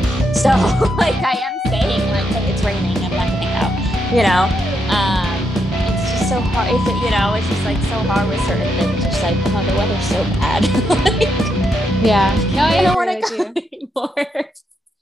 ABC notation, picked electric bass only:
X:1
M:4/4
L:1/8
Q:1/4=185
K:F#phr
V:1 name="Picked electric bass" clef=bass
B,,,, B,,,, B,,,, F,,, B,,,, B,,,, B,,,, z | z2 B,,,, =C,,,2 B,,,,3 | B,,,, B,,,, B,,,, B,,,, A,,, B,,,, B,,,, B,,,, | B,,,, B,,,, B,,,, E,,, F,,, C,,, =C,,, A,,, |
B,,,, B,,,, B,,,, B,,,, A,,, B,,,, B,,,, B,,,, | B,,,, B,,,, B,,,, B,,,, A,,, E,,, F,,, C,,, | B,,,, B,,,, B,,,, B,,,, A,,, B,,,, B,,,, B,,,, | B,,,, B,,,, B,,,, G,,, F,,, B,,,, =C,,, A,,, |
B,,,, B,,,, B,,,, B,,,, A,,, B,,,, B,,,, B,,,, | B,,,, B,,,, B,,,, B,,,, A,,, G,,, F,,, A,,, |]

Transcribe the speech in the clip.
So mm-hmm. like I am saying, like, hey, it's raining, I'm not gonna go, you know. Um, it's just so hard if it, you know, it's just like so hard with certain things. It's like, oh, the weather's so bad. like yeah. No, I, I don't want to go anymore.